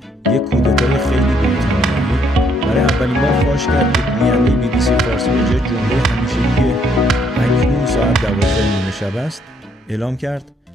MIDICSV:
0, 0, Header, 1, 7, 480
1, 0, Start_track
1, 0, Tempo, 526316
1, 236, Time_signature, 4, 2, 24, 8
1, 9544, End_track
2, 0, Start_track
2, 0, Title_t, "Synth keys"
2, 0, Program_c, 0, 88
2, 232, Note_on_c, 0, 56, 76
2, 233, Note_on_c, 0, 61, 71
2, 235, Note_on_c, 0, 64, 85
2, 357, Note_off_c, 0, 56, 0
2, 357, Note_off_c, 0, 61, 0
2, 358, Note_off_c, 0, 64, 0
2, 473, Note_on_c, 0, 61, 78
2, 478, Note_on_c, 0, 63, 87
2, 536, Note_off_c, 0, 61, 0
2, 538, Note_off_c, 0, 63, 0
2, 593, Note_on_c, 0, 56, 82
2, 594, Note_on_c, 0, 61, 75
2, 597, Note_on_c, 0, 66, 90
2, 1085, Note_off_c, 0, 56, 0
2, 1086, Note_off_c, 0, 61, 0
2, 1087, Note_off_c, 0, 66, 0
2, 2152, Note_on_c, 0, 58, 79
2, 2155, Note_on_c, 0, 61, 71
2, 2157, Note_on_c, 0, 66, 86
2, 2338, Note_off_c, 0, 58, 0
2, 2339, Note_off_c, 0, 61, 0
2, 2341, Note_off_c, 0, 66, 0
2, 2513, Note_on_c, 0, 58, 87
2, 2517, Note_on_c, 0, 61, 75
2, 2520, Note_on_c, 0, 66, 93
2, 2760, Note_off_c, 0, 58, 0
2, 2762, Note_off_c, 0, 61, 0
2, 2763, Note_off_c, 0, 66, 0
2, 2877, Note_on_c, 0, 80, 70
2, 2994, Note_on_c, 0, 58, 78
2, 2996, Note_on_c, 0, 61, 70
2, 2998, Note_on_c, 0, 66, 85
2, 3100, Note_off_c, 0, 80, 0
2, 3118, Note_on_c, 0, 82, 70
2, 3340, Note_off_c, 0, 82, 0
2, 3359, Note_on_c, 0, 78, 71
2, 3486, Note_off_c, 0, 58, 0
2, 3487, Note_off_c, 0, 61, 0
2, 3488, Note_off_c, 0, 66, 0
2, 3581, Note_off_c, 0, 78, 0
2, 3598, Note_on_c, 0, 76, 74
2, 3821, Note_off_c, 0, 76, 0
2, 3835, Note_on_c, 0, 59, 88
2, 3837, Note_on_c, 0, 63, 79
2, 3838, Note_on_c, 0, 75, 70
2, 3840, Note_on_c, 0, 66, 90
2, 4060, Note_off_c, 0, 75, 0
2, 4219, Note_off_c, 0, 59, 0
2, 4221, Note_off_c, 0, 63, 0
2, 4222, Note_off_c, 0, 66, 0
2, 4318, Note_on_c, 0, 63, 78
2, 4323, Note_on_c, 0, 66, 86
2, 4378, Note_off_c, 0, 63, 0
2, 4381, Note_off_c, 0, 66, 0
2, 4436, Note_on_c, 0, 59, 84
2, 4438, Note_on_c, 0, 63, 77
2, 4440, Note_on_c, 0, 66, 92
2, 4927, Note_off_c, 0, 59, 0
2, 4928, Note_off_c, 0, 63, 0
2, 4929, Note_off_c, 0, 66, 0
2, 5994, Note_on_c, 0, 59, 79
2, 5997, Note_on_c, 0, 63, 67
2, 5999, Note_on_c, 0, 68, 89
2, 6179, Note_off_c, 0, 59, 0
2, 6180, Note_off_c, 0, 63, 0
2, 6182, Note_off_c, 0, 68, 0
2, 6354, Note_on_c, 0, 59, 84
2, 6356, Note_on_c, 0, 63, 77
2, 6358, Note_on_c, 0, 66, 94
2, 6600, Note_off_c, 0, 59, 0
2, 6602, Note_off_c, 0, 63, 0
2, 6603, Note_off_c, 0, 66, 0
2, 6833, Note_on_c, 0, 59, 79
2, 6834, Note_on_c, 0, 63, 74
2, 6837, Note_on_c, 0, 66, 89
2, 7325, Note_off_c, 0, 59, 0
2, 7326, Note_off_c, 0, 63, 0
2, 7327, Note_off_c, 0, 66, 0
2, 7680, Note_on_c, 0, 61, 77
2, 7680, Note_on_c, 0, 68, 87
2, 7681, Note_on_c, 0, 64, 74
2, 7901, Note_off_c, 0, 61, 0
2, 7902, Note_off_c, 0, 64, 0
2, 7902, Note_off_c, 0, 68, 0
2, 9544, End_track
3, 0, Start_track
3, 0, Title_t, "Clean electric guitar"
3, 0, Program_c, 1, 27
3, 235, Note_on_c, 1, 56, 90
3, 320, Note_off_c, 1, 56, 0
3, 476, Note_on_c, 1, 59, 72
3, 560, Note_off_c, 1, 59, 0
3, 834, Note_on_c, 1, 61, 80
3, 919, Note_off_c, 1, 61, 0
3, 1076, Note_on_c, 1, 56, 67
3, 1160, Note_off_c, 1, 56, 0
3, 1317, Note_on_c, 1, 59, 69
3, 1401, Note_off_c, 1, 59, 0
3, 1556, Note_on_c, 1, 61, 78
3, 1640, Note_off_c, 1, 61, 0
3, 1797, Note_on_c, 1, 59, 61
3, 1881, Note_off_c, 1, 59, 0
3, 2037, Note_on_c, 1, 61, 67
3, 2121, Note_off_c, 1, 61, 0
3, 2154, Note_on_c, 1, 66, 85
3, 2239, Note_off_c, 1, 66, 0
3, 2395, Note_on_c, 1, 64, 72
3, 2479, Note_off_c, 1, 64, 0
3, 2876, Note_on_c, 1, 61, 77
3, 2960, Note_off_c, 1, 61, 0
3, 3115, Note_on_c, 1, 61, 78
3, 3199, Note_off_c, 1, 61, 0
3, 3475, Note_on_c, 1, 58, 71
3, 3560, Note_off_c, 1, 58, 0
3, 3716, Note_on_c, 1, 56, 82
3, 3800, Note_off_c, 1, 56, 0
3, 3957, Note_on_c, 1, 59, 74
3, 4041, Note_off_c, 1, 59, 0
3, 4076, Note_on_c, 1, 56, 94
3, 4160, Note_off_c, 1, 56, 0
3, 4317, Note_on_c, 1, 59, 76
3, 4400, Note_off_c, 1, 59, 0
3, 4675, Note_on_c, 1, 61, 77
3, 4759, Note_off_c, 1, 61, 0
3, 4916, Note_on_c, 1, 56, 67
3, 5000, Note_off_c, 1, 56, 0
3, 5156, Note_on_c, 1, 59, 67
3, 5240, Note_off_c, 1, 59, 0
3, 5395, Note_on_c, 1, 61, 79
3, 5479, Note_off_c, 1, 61, 0
3, 5635, Note_on_c, 1, 59, 61
3, 5719, Note_off_c, 1, 59, 0
3, 5876, Note_on_c, 1, 61, 69
3, 5960, Note_off_c, 1, 61, 0
3, 5995, Note_on_c, 1, 59, 90
3, 6079, Note_off_c, 1, 59, 0
3, 6235, Note_on_c, 1, 63, 73
3, 6320, Note_off_c, 1, 63, 0
3, 6715, Note_on_c, 1, 61, 81
3, 6800, Note_off_c, 1, 61, 0
3, 6956, Note_on_c, 1, 61, 79
3, 7040, Note_off_c, 1, 61, 0
3, 7316, Note_on_c, 1, 59, 71
3, 7400, Note_off_c, 1, 59, 0
3, 7554, Note_on_c, 1, 56, 80
3, 7639, Note_off_c, 1, 56, 0
3, 7675, Note_on_c, 1, 61, 80
3, 7819, Note_off_c, 1, 61, 0
3, 9544, End_track
4, 0, Start_track
4, 0, Title_t, "Supersaw synth"
4, 0, Program_c, 2, 81
4, 232, Note_on_c, 2, 56, 89
4, 233, Note_on_c, 2, 49, 77
4, 233, Note_on_c, 2, 52, 70
4, 2135, Note_off_c, 2, 52, 0
4, 2135, Note_off_c, 2, 56, 0
4, 2152, Note_on_c, 2, 58, 86
4, 2154, Note_on_c, 2, 54, 70
4, 3798, Note_off_c, 2, 49, 0
4, 3817, Note_off_c, 2, 58, 0
4, 3818, Note_off_c, 2, 54, 0
4, 3834, Note_on_c, 2, 51, 80
4, 3834, Note_on_c, 2, 54, 71
4, 3834, Note_on_c, 2, 59, 83
4, 5736, Note_off_c, 2, 54, 0
4, 5756, Note_on_c, 2, 56, 74
4, 7638, Note_off_c, 2, 59, 0
4, 7639, Note_off_c, 2, 51, 0
4, 7657, Note_off_c, 2, 56, 0
4, 9544, End_track
5, 0, Start_track
5, 0, Title_t, "Analog synth bass"
5, 0, Program_c, 3, 38
5, 477, Note_on_c, 3, 37, 90
5, 862, Note_off_c, 3, 37, 0
5, 956, Note_on_c, 3, 37, 88
5, 1341, Note_off_c, 3, 37, 0
5, 1436, Note_on_c, 3, 34, 87
5, 1532, Note_off_c, 3, 34, 0
5, 1556, Note_on_c, 3, 37, 86
5, 1845, Note_off_c, 3, 37, 0
5, 1915, Note_on_c, 3, 37, 90
5, 2301, Note_off_c, 3, 37, 0
5, 2395, Note_on_c, 3, 37, 90
5, 2781, Note_off_c, 3, 37, 0
5, 2875, Note_on_c, 3, 37, 91
5, 3261, Note_off_c, 3, 37, 0
5, 3355, Note_on_c, 3, 39, 88
5, 3452, Note_off_c, 3, 39, 0
5, 3475, Note_on_c, 3, 37, 87
5, 3764, Note_off_c, 3, 37, 0
5, 3838, Note_on_c, 3, 35, 88
5, 4222, Note_off_c, 3, 35, 0
5, 4319, Note_on_c, 3, 35, 94
5, 4703, Note_off_c, 3, 35, 0
5, 4798, Note_on_c, 3, 35, 88
5, 5182, Note_off_c, 3, 35, 0
5, 5278, Note_on_c, 3, 32, 87
5, 5373, Note_off_c, 3, 32, 0
5, 5398, Note_on_c, 3, 35, 86
5, 5686, Note_off_c, 3, 35, 0
5, 5757, Note_on_c, 3, 35, 88
5, 6141, Note_off_c, 3, 35, 0
5, 6237, Note_on_c, 3, 35, 90
5, 6622, Note_off_c, 3, 35, 0
5, 6717, Note_on_c, 3, 35, 91
5, 7102, Note_off_c, 3, 35, 0
5, 7196, Note_on_c, 3, 32, 91
5, 7292, Note_off_c, 3, 32, 0
5, 7315, Note_on_c, 3, 35, 85
5, 7604, Note_off_c, 3, 35, 0
5, 7677, Note_on_c, 3, 37, 91
5, 7900, Note_off_c, 3, 37, 0
5, 9544, End_track
6, 0, Start_track
6, 0, Title_t, "Muted clean electric guitar strokes"
6, 595, Note_on_c, 9, 29, 43
6, 686, Note_off_c, 9, 29, 0
6, 957, Note_on_c, 9, 29, 42
6, 1048, Note_off_c, 9, 29, 0
6, 1437, Note_on_c, 9, 29, 43
6, 1529, Note_off_c, 9, 29, 0
6, 1918, Note_on_c, 9, 29, 43
6, 2009, Note_off_c, 9, 29, 0
6, 2276, Note_on_c, 9, 29, 44
6, 2367, Note_off_c, 9, 29, 0
6, 3356, Note_on_c, 9, 29, 45
6, 3448, Note_off_c, 9, 29, 0
6, 3836, Note_on_c, 9, 29, 43
6, 3928, Note_off_c, 9, 29, 0
6, 4436, Note_on_c, 9, 29, 43
6, 4527, Note_off_c, 9, 29, 0
6, 4795, Note_on_c, 9, 29, 43
6, 4886, Note_off_c, 9, 29, 0
6, 5275, Note_on_c, 9, 29, 44
6, 5366, Note_off_c, 9, 29, 0
6, 5754, Note_on_c, 9, 29, 45
6, 5845, Note_off_c, 9, 29, 0
6, 6117, Note_on_c, 9, 29, 45
6, 6208, Note_off_c, 9, 29, 0
6, 7197, Note_on_c, 9, 29, 44
6, 7289, Note_off_c, 9, 29, 0
6, 9544, End_track
7, 0, Start_track
7, 0, Title_t, "Drums"
7, 713, Note_on_c, 9, 26, 109
7, 804, Note_off_c, 9, 26, 0
7, 1675, Note_on_c, 9, 26, 106
7, 1766, Note_off_c, 9, 26, 0
7, 2155, Note_on_c, 9, 36, 108
7, 2247, Note_off_c, 9, 36, 0
7, 2633, Note_on_c, 9, 26, 105
7, 2636, Note_on_c, 9, 36, 101
7, 2724, Note_off_c, 9, 26, 0
7, 2727, Note_off_c, 9, 36, 0
7, 3115, Note_on_c, 9, 36, 106
7, 3206, Note_off_c, 9, 36, 0
7, 3598, Note_on_c, 9, 26, 112
7, 3598, Note_on_c, 9, 36, 108
7, 3689, Note_off_c, 9, 26, 0
7, 3689, Note_off_c, 9, 36, 0
7, 4078, Note_on_c, 9, 36, 111
7, 4169, Note_off_c, 9, 36, 0
7, 4555, Note_on_c, 9, 26, 111
7, 4557, Note_on_c, 9, 36, 101
7, 4646, Note_off_c, 9, 26, 0
7, 4649, Note_off_c, 9, 36, 0
7, 5036, Note_on_c, 9, 36, 103
7, 5127, Note_off_c, 9, 36, 0
7, 5517, Note_on_c, 9, 26, 106
7, 5518, Note_on_c, 9, 36, 106
7, 5608, Note_off_c, 9, 26, 0
7, 5609, Note_off_c, 9, 36, 0
7, 5997, Note_on_c, 9, 36, 108
7, 6088, Note_off_c, 9, 36, 0
7, 6475, Note_on_c, 9, 26, 108
7, 6477, Note_on_c, 9, 36, 98
7, 6566, Note_off_c, 9, 26, 0
7, 6568, Note_off_c, 9, 36, 0
7, 6955, Note_on_c, 9, 36, 101
7, 7046, Note_off_c, 9, 36, 0
7, 7437, Note_on_c, 9, 36, 113
7, 7438, Note_on_c, 9, 26, 109
7, 7528, Note_off_c, 9, 36, 0
7, 7529, Note_off_c, 9, 26, 0
7, 7677, Note_on_c, 9, 36, 94
7, 7678, Note_on_c, 9, 49, 85
7, 7769, Note_off_c, 9, 36, 0
7, 7769, Note_off_c, 9, 49, 0
7, 9544, End_track
0, 0, End_of_file